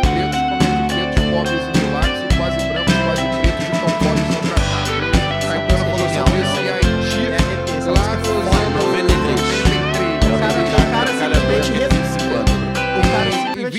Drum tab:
CC |----------------|----------------|x---------------|----------------|
HH |x-x-x-x-x-x-x-x-|x-x-x-x---------|--x-x-x-x-x-x-x-|x-x-x-x-x-x-x-x-|
SD |----o-------o---|----o--ooooooooo|----o-------o---|----o-------o---|
BD |o-------o-----o-|o-------o-------|o---o---o---o---|o---o---o---o---|

CC |----------------|----------------|
HH |x-x-x-x-x-x-x-x-|x-x-x-x-x-x-x-x-|
SD |----o------oo---|----o-------o---|
BD |o---o---o---o---|o---o---o---o---|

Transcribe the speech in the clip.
pretos, como é que pretos, pobres e mulatos e quase brancos, quase pretos de tão pobres são tratados. O Caetano é falou genial, sobre né, isso em Malu? Haiti, lá é nos foda. anos 93. 93. É o, cara- o cara Tropicália simplesmente 2, que é de re- 25 anos, é. O cara Em- simplesmente